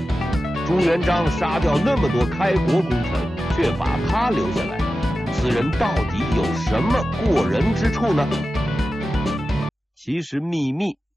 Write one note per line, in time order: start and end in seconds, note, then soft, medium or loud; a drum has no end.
0.00 0.29 E2 medium
0.00 0.29 B2 medium
0.00 0.30 E3 medium
0.00 0.82 D4 medium
0.09 0.29 E1 medium
0.09 0.34 E3 medium
0.09 0.34 G3 medium
0.09 0.33 B3 medium
0.09 0.33 E4 medium
0.09 0.22 A4 medium
0.09 kick medium
0.09 open hi-hat medium
0.21 0.34 G4 medium
0.21 closed hi-hat soft
0.29 2.19 D2 medium
0.29 0.89 D2 loud
0.29 kick loud
0.29 closed hi-hat loud
0.34 0.46 A4 medium
0.45 0.56 E5 medium
0.45 closed hi-hat soft
0.55 0.87 D3 medium
0.55 0.87 A3 medium
0.55 0.87 D4 medium
0.55 0.87 F#4 loud
0.55 0.68 C#5 medium
0.55 closed hi-hat medium
0.68 0.79 B4 medium
0.68 closed hi-hat soft
0.79 2.18 E4 medium
0.79 0.91 C#5 medium
0.79 snare loud
0.79 closed hi-hat medium
0.91 1.03 A4 medium
0.91 closed hi-hat soft
1.00 1.22 A1 medium
1.00 2.90 D3 medium
1.00 1.34 D3 medium
1.00 1.34 A3 medium
1.00 1.34 D4 medium
1.00 1.34 F#4 medium
1.00 1.13 D5 medium
1.00 kick medium
1.00 closed hi-hat medium
1.14 1.25 B4 medium
1.24 1.55 D2 medium
1.24 3.13 F#3 medium
1.24 1.39 B4 medium
1.24 kick medium
1.24 closed hi-hat loud
1.38 1.50 A4 medium
1.38 closed hi-hat soft
1.49 1.81 D3 medium
1.49 1.81 A3 medium
1.49 1.81 D4 medium
1.49 1.81 F#4 medium
1.49 1.61 G4 medium
1.49 snare soft
1.49 closed hi-hat medium
1.61 1.90 D2 medium
1.61 1.74 B4 medium
1.61 kick medium
1.61 closed hi-hat soft
1.72 2.20 A2 medium
1.72 1.86 D5 medium
1.72 snare loud
1.72 closed hi-hat medium
1.85 1.96 A4 medium
1.85 snare soft
1.85 closed hi-hat medium
1.96 2.07 C#2 medium
1.96 2.21 D3 medium
1.96 2.21 A3 medium
1.96 2.21 D4 medium
1.96 2.21 F#4 medium
1.96 2.09 B4 medium
1.96 kick medium
1.96 open hi-hat medium
2.09 2.22 D5 medium
2.09 closed hi-hat soft
2.19 4.05 E2 medium
2.19 2.49 E2 medium
2.19 2.32 G#4 loud
2.19 kick loud
2.19 closed hi-hat loud
2.32 2.44 A4 medium
2.43 2.75 E3 medium
2.43 2.75 B3 medium
2.43 2.75 D4 medium
2.43 2.74 G#4 loud
2.43 2.56 G#4 medium
2.43 closed hi-hat medium
2.56 2.84 E3 medium
2.56 2.67 B4 medium
2.56 kick medium
2.56 closed hi-hat soft
2.68 4.56 D4 medium
2.68 2.79 G#4 medium
2.68 snare loud
2.68 closed hi-hat medium
2.79 2.92 B4 medium
2.79 closed hi-hat soft
2.91 3.10 B1 medium
2.91 4.80 E3 medium
2.91 3.22 E3 medium
2.91 3.22 B3 medium
2.91 3.22 D4 medium
2.91 3.22 G#4 medium
2.91 3.04 F#5 medium
2.91 kick medium
2.91 closed hi-hat medium
3.03 3.16 C#5 medium
3.03 closed hi-hat soft
3.15 3.34 E2 loud
3.15 4.10 F#3 medium
3.15 3.28 D5 medium
3.15 kick medium
3.15 closed hi-hat medium
3.28 3.39 C#5 medium
3.37 3.60 E1 medium
3.37 3.69 E3 medium
3.37 3.69 B3 medium
3.37 3.69 D4 medium
3.37 3.69 G#4 medium
3.37 3.51 D5 medium
3.37 closed hi-hat medium
3.50 3.63 B4 medium
3.50 kick medium
3.62 3.83 F#1 medium
3.62 4.06 B2 medium
3.62 3.75 D5 medium
3.62 snare loud
3.62 closed hi-hat medium
3.74 3.87 B4 medium
3.74 snare soft
3.74 closed hi-hat soft
3.85 4.07 G#1 medium
3.85 4.09 E3 medium
3.85 4.09 B3 medium
3.85 4.09 D4 medium
3.85 4.09 G#4 medium
3.85 3.99 A4 medium
3.85 kick medium
3.85 open hi-hat medium
3.98 4.09 G#4 medium
3.98 closed hi-hat soft
4.09 4.65 A1 medium
4.09 4.80 A2 medium
4.09 4.21 A4 loud
4.09 kick loud
4.09 closed hi-hat medium
4.21 4.33 E5 medium
4.21 closed hi-hat soft
4.32 4.63 E3 medium
4.32 4.63 G3 medium
4.32 4.63 C#4 medium
4.32 4.63 E4 medium
4.32 4.45 C#5 medium
4.32 closed hi-hat medium
4.44 4.57 B4 medium
4.44 closed hi-hat soft
4.56 5.95 G4 medium
4.56 4.69 D5 medium
4.56 snare loud
4.56 closed hi-hat loud
4.68 4.80 A4 medium
4.68 closed hi-hat soft
4.79 4.98 E2 medium
4.79 5.97 D3 medium
4.79 5.11 E3 medium
4.79 5.11 G3 medium
4.79 5.10 C#4 medium
4.79 5.10 E4 medium
4.79 4.92 D5 medium
4.79 kick medium
4.79 closed hi-hat medium
4.92 5.03 B4 medium
5.02 5.31 A1 loud
5.02 5.94 B3 medium
5.02 5.15 B4 medium
5.02 kick medium
5.02 closed hi-hat medium
5.15 5.27 A4 medium
5.15 closed hi-hat soft
5.26 5.58 E3 medium
5.26 5.58 G3 medium
5.26 5.57 C#4 medium
5.26 5.57 E4 loud
5.26 5.39 G4 medium
5.26 closed hi-hat medium
5.38 5.66 A1 medium
5.38 5.50 B4 medium
5.38 kick medium
5.38 snare soft
5.38 closed hi-hat soft
5.50 5.94 E2 medium
5.50 5.61 D5 medium
5.50 snare loud
5.50 closed hi-hat medium
5.62 5.73 A4 medium
5.62 closed hi-hat soft
5.72 5.82 G1 medium
5.72 5.97 E3 medium
5.72 5.97 G3 medium
5.72 5.97 C#4 medium
5.72 5.97 E4 medium
5.72 5.85 B4 medium
5.72 kick medium
5.72 open hi-hat medium
5.84 5.97 D5 medium
5.84 closed hi-hat soft
5.96 6.25 E1 medium
5.96 7.82 E2 medium
5.96 6.65 E3 medium
5.96 7.14 D4 medium
5.96 6.09 G4 loud
5.96 kick loud
5.96 closed hi-hat medium
6.00 6.45 G4 medium
6.09 6.20 A4 medium
6.20 6.52 E3 medium
6.20 6.52 G3 medium
6.20 6.51 B3 medium
6.20 6.51 E4 loud
6.20 6.32 G4 medium
6.20 closed hi-hat medium
6.31 6.60 E2 medium
6.31 6.44 B4 medium
6.31 kick medium
6.31 closed hi-hat soft
6.43 6.56 G4 medium
6.43 snare loud
6.43 closed hi-hat loud
6.55 6.68 B4 medium
6.55 closed hi-hat soft
6.66 6.85 B1 medium
6.66 7.82 E3 medium
6.66 6.98 E3 medium
6.66 6.98 G3 medium
6.66 6.98 B3 medium
6.66 6.98 E4 medium
6.66 6.78 F#5 medium
6.66 kick medium
6.66 closed hi-hat medium
6.78 6.90 C#5 medium
6.78 closed hi-hat medium
6.90 7.18 E1 loud
6.90 7.02 D5 medium
6.90 kick medium
6.90 closed hi-hat loud
7.02 7.13 C#5 medium
7.13 7.45 E3 medium
7.13 7.45 G3 medium
7.13 7.45 B3 medium
7.13 8.37 D4 medium
7.13 7.44 E4 medium
7.13 7.26 D5 medium
7.13 closed hi-hat medium
7.26 7.54 E2 medium
7.26 7.36 B4 medium
7.26 kick medium
7.36 7.82 B2 medium
7.36 7.49 D5 medium
7.36 snare loud
7.36 closed hi-hat medium
7.49 7.61 B4 medium
7.49 closed hi-hat soft
7.60 7.80 E1 medium
7.60 7.85 E3 medium
7.60 7.85 G3 medium
7.60 7.85 B3 medium
7.60 7.84 E4 medium
7.60 7.73 A4 medium
7.60 kick medium
7.60 open hi-hat medium
7.72 7.84 G4 medium
7.72 closed hi-hat soft
7.84 8.40 D2 medium
7.84 9.69 D2 medium
7.84 7.96 A4 loud
7.84 kick loud
7.84 closed hi-hat loud
7.95 8.08 D5 medium
8.07 8.39 D3 medium
8.07 8.39 F#3 medium
8.07 8.39 A3 loud
8.07 8.38 D4 loud
8.07 8.19 C#5 medium
8.07 closed hi-hat medium
8.19 8.31 B4 medium
8.19 closed hi-hat soft
8.31 9.69 E4 medium
8.31 8.43 D5 medium
8.31 snare loud
8.31 closed hi-hat loud
8.44 8.55 A4 medium
8.44 closed hi-hat soft
8.54 8.74 A1 medium
8.54 9.69 D3 medium
8.54 8.86 D3 medium
8.54 8.86 F#3 medium
8.54 8.86 A3 medium
8.54 8.86 D4 medium
8.54 8.68 D5 medium
8.54 kick medium
8.54 closed hi-hat medium
8.68 8.78 B4 medium
8.78 9.06 D2 loud
8.78 9.69 F#3 medium
8.78 8.91 B4 medium
8.78 kick medium
8.78 closed hi-hat medium
8.91 9.04 A4 medium
8.91 closed hi-hat soft
9.01 9.33 D3 medium
9.01 9.33 F#3 medium
9.01 9.33 A3 medium
9.01 9.32 D4 medium
9.01 9.15 G4 medium
9.01 closed hi-hat medium
9.14 9.42 D2 medium
9.14 9.26 B4 medium
9.14 kick medium
9.14 closed hi-hat soft
9.25 9.69 A2 medium
9.25 9.38 D5 medium
9.25 snare loud
9.25 closed hi-hat medium
9.37 9.50 A4 medium
9.37 closed hi-hat soft
9.49 9.59 C#2 medium
9.49 9.69 D3 medium
9.49 9.69 F#3 medium
9.49 9.69 A3 medium
9.49 9.69 D4 medium
9.49 9.62 B4 medium
9.49 kick medium
9.49 open hi-hat medium
9.60 9.69 D5 medium
9.60 closed hi-hat soft